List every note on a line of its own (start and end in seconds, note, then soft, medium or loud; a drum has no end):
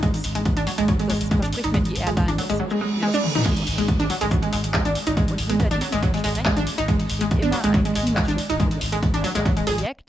0.03 0.08 G#3 medium
0.03 kick loud
0.03 closed hi-hat medium
0.14 closed hi-hat medium
0.24 0.35 G#1 loud
0.24 open hi-hat loud
0.35 0.45 G#1 medium
0.35 0.40 G#3 medium
0.35 closed hi-hat medium
0.45 kick loud
0.45 closed hi-hat medium
0.57 0.67 G#1 medium
0.57 0.64 D4 loud
0.57 closed hi-hat medium
0.67 0.72 F#3 medium
0.67 open hi-hat medium
0.78 0.88 G#1 medium
0.78 0.83 G#3 loud
0.78 closed hi-hat medium
0.88 0.94 F#3 medium
0.88 kick loud
0.88 closed hi-hat medium
0.99 1.07 G#3 medium
0.99 closed hi-hat medium
1.10 1.20 G#1 loud
1.10 1.18 G#3 medium
1.10 open hi-hat loud
1.21 1.31 G#1 medium
1.21 closed hi-hat medium
1.31 1.37 G#3 loud
1.31 kick loud
1.31 closed hi-hat medium
1.42 1.52 G#1 medium
1.42 1.50 D4 loud
1.42 closed hi-hat medium
1.53 open hi-hat medium
1.64 1.74 G#1 medium
1.64 1.69 D#4 medium
1.64 closed hi-hat medium
1.74 1.79 G#3 medium
1.74 kick loud
1.74 closed hi-hat medium
1.85 closed hi-hat medium
1.95 2.06 G#1 loud
1.95 open hi-hat loud
2.07 2.17 G#1 medium
2.07 2.12 G#3 medium
2.07 closed hi-hat medium
2.17 kick loud
2.17 closed hi-hat medium
2.28 2.38 G#1 medium
2.28 2.35 D4 loud
2.28 closed hi-hat medium
2.38 2.44 F#3 medium
2.38 open hi-hat medium
2.49 2.60 G#1 medium
2.49 2.54 G#3 loud
2.49 closed hi-hat medium
2.60 2.65 F#3 medium
2.60 reverse cymbal medium
2.71 2.78 G#3 medium
2.81 2.89 G#3 medium
3.03 3.08 G#3 loud
3.14 3.21 D4 loud
3.14 high tom soft
3.24 mid tom medium
3.35 3.40 D#4 medium
3.35 mid tom medium
3.45 3.51 G#3 medium
3.45 kick loud
3.45 closed hi-hat medium
3.45 crash loud
3.57 closed hi-hat medium
3.67 3.77 G#1 loud
3.67 open hi-hat loud
3.78 3.88 G#1 medium
3.78 3.83 G#3 medium
3.78 closed hi-hat medium
3.88 kick loud
3.88 closed hi-hat medium
4.00 4.10 G#1 medium
4.00 4.07 D4 loud
4.00 closed hi-hat medium
4.10 4.15 F#3 medium
4.10 open hi-hat medium
4.21 4.31 G#1 medium
4.21 4.26 G#3 loud
4.21 closed hi-hat medium
4.31 4.37 F#3 medium
4.31 kick loud
4.31 closed hi-hat medium
4.42 4.50 G#3 medium
4.42 closed hi-hat medium
4.53 4.63 G#1 loud
4.53 4.61 G#3 medium
4.53 open hi-hat loud
4.64 4.74 G#1 medium
4.64 closed hi-hat medium
4.74 4.80 G#3 loud
4.74 kick loud
4.74 clap loud
4.74 closed hi-hat medium
4.85 4.95 G#1 medium
4.85 4.93 D4 loud
4.85 closed hi-hat medium
4.95 open hi-hat medium
5.07 5.17 G#1 medium
5.07 5.12 D#4 medium
5.07 closed hi-hat medium
5.17 5.22 G#3 medium
5.17 kick loud
5.17 closed hi-hat medium
5.28 closed hi-hat medium
5.38 5.49 G#1 loud
5.38 open hi-hat loud
5.49 5.60 G#1 medium
5.49 5.54 G#3 medium
5.49 closed hi-hat medium
5.60 kick loud
5.60 closed hi-hat medium
5.71 5.81 G#1 medium
5.71 5.78 D4 loud
5.71 closed hi-hat medium
5.81 5.87 F#3 medium
5.81 open hi-hat medium
5.92 6.03 G#1 medium
5.92 5.97 G#3 loud
5.92 closed hi-hat medium
6.02 6.08 F#3 medium
6.02 kick loud
6.02 closed hi-hat medium
6.14 6.21 G#3 medium
6.14 closed hi-hat medium
6.24 6.35 G#1 loud
6.24 6.32 G#3 medium
6.24 open hi-hat loud
6.35 6.45 G#1 medium
6.35 closed hi-hat medium
6.45 6.51 G#3 loud
6.45 kick loud
6.45 clap loud
6.45 closed hi-hat medium
6.57 6.67 G#1 medium
6.57 6.64 D4 loud
6.57 closed hi-hat medium
6.67 open hi-hat loud
6.78 6.88 G#1 medium
6.78 6.83 D#4 medium
6.78 closed hi-hat medium
6.88 6.94 G#3 medium
6.88 kick loud
6.88 closed hi-hat medium
6.99 closed hi-hat medium
7.10 7.20 G#1 loud
7.10 open hi-hat loud
7.21 7.31 G#1 medium
7.21 7.26 G#3 medium
7.21 closed hi-hat medium
7.31 kick loud
7.31 closed hi-hat medium
7.42 7.52 G#1 medium
7.42 7.50 D4 loud
7.42 closed hi-hat medium
7.52 7.58 F#3 medium
7.52 open hi-hat medium
7.64 7.74 G#1 medium
7.64 7.69 G#3 loud
7.64 closed hi-hat medium
7.74 7.79 F#3 medium
7.74 kick loud
7.74 closed hi-hat medium
7.85 7.93 G#3 medium
7.85 closed hi-hat medium
7.95 8.06 G#1 loud
7.95 8.04 G#3 medium
7.95 open hi-hat loud
8.07 8.17 G#1 medium
8.07 closed hi-hat medium
8.17 8.22 G#3 loud
8.17 kick loud
8.17 clap loud
8.17 closed hi-hat medium
8.28 8.38 G#1 medium
8.28 8.35 D4 loud
8.28 closed hi-hat medium
8.38 open hi-hat loud
8.50 8.60 G#1 medium
8.50 8.54 D#4 medium
8.50 closed hi-hat medium
8.60 8.65 G#3 medium
8.60 kick loud
8.60 closed hi-hat medium
8.71 closed hi-hat medium
8.81 8.92 G#1 loud
8.81 open hi-hat loud
8.92 9.02 G#1 medium
8.92 8.97 G#3 medium
8.92 closed hi-hat medium
9.03 kick loud
9.03 closed hi-hat medium
9.14 9.24 G#1 medium
9.14 9.21 D4 loud
9.14 closed hi-hat medium
9.24 9.29 F#3 medium
9.24 open hi-hat medium
9.35 9.45 G#1 medium
9.35 9.40 G#3 loud
9.35 closed hi-hat medium
9.45 9.51 F#3 medium
9.45 kick loud
9.45 closed hi-hat medium
9.57 9.64 G#3 medium
9.57 closed hi-hat medium
9.67 9.78 G#1 loud
9.67 9.70 G#4 loud
9.67 open hi-hat loud
9.78 9.86 G#1 medium
9.78 closed hi-hat medium